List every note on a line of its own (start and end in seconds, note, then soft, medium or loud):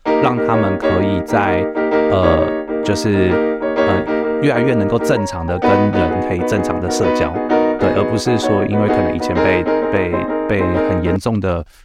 0.05 0.24 A#3 loud
0.05 0.25 D#4 loud
0.05 0.25 G4 medium
0.05 0.25 A#4 loud
0.36 0.46 A#3 medium
0.36 0.46 D#4 medium
0.36 0.47 G4 medium
0.36 0.47 A#4 medium
0.51 0.71 A#3 medium
0.51 0.71 D#4 medium
0.51 0.71 G4 medium
0.51 0.72 C#5 medium
0.82 0.92 A#3 loud
0.82 0.92 D#4 medium
0.82 0.93 G4 medium
0.82 0.93 C#5 loud
0.97 1.17 A#3 medium
0.97 1.17 D#4 medium
0.97 1.17 G4 medium
0.97 1.18 A#4 medium
1.28 1.39 A#3 medium
1.28 1.39 D#4 medium
1.28 1.39 G4 medium
1.28 1.40 A#4 medium
1.44 1.64 A#3 medium
1.44 1.64 D#4 medium
1.44 1.65 G4 medium
1.44 1.65 A#4 medium
1.75 1.85 A#3 medium
1.75 1.85 D#4 medium
1.75 1.86 G4 medium
1.75 1.86 A#4 medium
1.91 2.10 A#3 loud
1.91 2.11 D#4 medium
1.91 2.11 G4 medium
1.91 2.11 A#4 loud
2.21 2.32 A#3 medium
2.21 2.32 D#4 medium
2.21 2.32 G4 medium
2.21 2.33 C#5 loud
2.37 2.56 A#3 medium
2.37 2.57 D#4 medium
2.37 2.57 G4 medium
2.37 2.57 C#5 medium
2.67 2.78 A#3 medium
2.67 2.78 D#4 medium
2.67 2.78 G4 medium
2.67 2.79 A#4 medium
2.83 3.03 A#3 medium
2.83 3.03 D#4 medium
2.83 3.03 G4 medium
2.83 3.04 A#4 medium
3.13 3.24 A#3 medium
3.13 3.25 D#4 medium
3.13 3.25 G4 medium
3.13 3.25 A#4 medium
3.29 3.49 A#3 medium
3.29 3.49 D#4 medium
3.29 3.50 G4 medium
3.29 3.50 A#4 loud
3.60 3.71 A#3 medium
3.60 3.71 D#4 medium
3.60 3.71 G4 medium
3.60 3.72 C#5 medium
3.76 3.96 A#3 loud
3.76 3.96 D#4 medium
3.76 3.96 G4 loud
3.76 3.96 C#5 loud
4.06 4.17 A#3 loud
4.06 4.17 D#4 medium
4.06 4.18 G4 medium
4.06 4.18 A#4 loud
4.22 4.42 A#3 medium
4.22 4.42 D#4 medium
4.22 4.43 G4 medium
4.22 4.43 A#4 medium
4.53 4.64 A#3 medium
4.53 4.64 D#4 medium
4.53 4.64 G4 medium
4.53 4.64 A#4 medium
4.69 4.89 A#3 medium
4.69 4.89 D#4 medium
4.69 4.89 G4 medium
4.69 4.89 A#4 medium
4.99 5.10 A#3 medium
4.99 5.10 D#4 medium
4.99 5.10 G4 medium
4.99 5.11 A#4 medium
5.16 5.46 C#5 medium
5.16 5.46 A#5 medium
5.48 5.92 A#4 soft
5.48 5.92 G5 medium
5.62 5.82 B3 loud
5.62 5.82 D#4 loud
5.62 5.82 F#4 medium
5.62 5.83 B4 loud
5.93 6.03 B3 loud
5.93 6.04 D#4 medium
5.93 6.04 F#4 medium
5.93 6.04 B4 loud
6.08 6.28 B3 medium
6.08 6.29 D#4 medium
6.08 6.29 F#4 medium
6.08 6.29 G#4 medium
6.39 6.50 B3 medium
6.39 6.50 D#4 medium
6.39 6.50 F#4 medium
6.39 6.51 B4 medium
6.55 6.75 B3 medium
6.55 6.75 D#4 medium
6.55 6.75 F#4 medium
6.55 6.76 G#4 medium
6.87 6.97 B3 medium
6.87 6.97 D#4 medium
6.87 6.97 F#4 medium
6.87 6.97 A#4 medium
7.02 7.22 B3 loud
7.02 7.22 D#4 medium
7.02 7.22 F#4 medium
7.02 7.23 B4 loud
7.34 7.44 B3 medium
7.34 7.44 D#4 medium
7.34 7.44 F#4 medium
7.34 7.44 G#4 medium
7.49 7.68 B3 loud
7.49 7.69 D#4 loud
7.49 7.69 F#4 loud
7.49 7.69 A#4 loud
7.79 7.89 B3 medium
7.79 7.90 D#4 medium
7.79 7.90 F#4 medium
7.79 7.91 G#4 loud
7.95 8.14 B3 medium
7.95 8.15 D#4 medium
7.95 8.15 F#4 medium
7.95 8.15 G#4 medium
8.25 8.36 B3 medium
8.25 8.36 D#4 medium
8.25 8.37 F#4 medium
8.25 8.37 G#4 medium
8.42 8.61 B3 medium
8.42 8.61 D#4 medium
8.42 8.62 F#4 medium
8.42 8.62 C#5 medium
8.72 8.82 B3 medium
8.72 8.83 D#4 medium
8.72 8.83 F#4 medium
8.72 8.83 B4 medium
8.88 9.07 B3 loud
8.88 9.08 D#4 medium
8.88 9.08 F#4 medium
8.88 9.08 G#4 loud
9.19 9.29 B3 medium
9.19 9.29 D#4 medium
9.19 9.30 F#4 medium
9.19 9.30 B4 medium
9.35 9.54 C4 loud
9.35 9.55 D#4 medium
9.35 9.55 G#4 loud
9.35 9.55 A#4 loud
9.66 9.76 C4 medium
9.66 9.76 D#4 medium
9.66 9.76 G#4 medium
9.66 9.77 A#4 loud
9.82 10.01 C4 medium
9.82 10.01 D#4 medium
9.82 10.02 G#4 medium
9.82 10.02 A#4 medium
10.12 10.22 C4 medium
10.12 10.23 D#4 medium
10.12 10.23 G#4 medium
10.12 10.23 C5 medium
10.28 10.47 C4 medium
10.28 10.48 D#4 medium
10.28 10.48 G#4 medium
10.28 10.48 A#4 medium
10.58 10.69 C4 medium
10.58 10.69 D#4 medium
10.58 10.70 G#4 medium
10.58 10.70 C5 medium
10.74 10.94 C4 medium
10.74 10.94 D#4 medium
10.74 10.94 G#4 medium
10.74 10.95 A#4 loud
11.05 11.15 C4 medium
11.05 11.16 D#4 medium
11.05 11.16 G#4 medium
11.05 11.16 A#4 medium